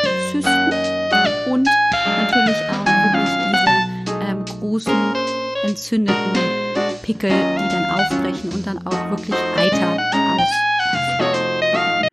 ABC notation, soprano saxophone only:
X:1
M:3/4
L:1/8
Q:"Swing" 1/4=149
K:Bbm
V:1 name="Soprano saxophone"
c z g e2 g | =d z a f2 g | e z a f2 g | =a z4 z |
B c2 d z2 | B c2 =d z2 | e f2 g z2 | z4 c =d |
e g b =g a _g | f d c e f e |]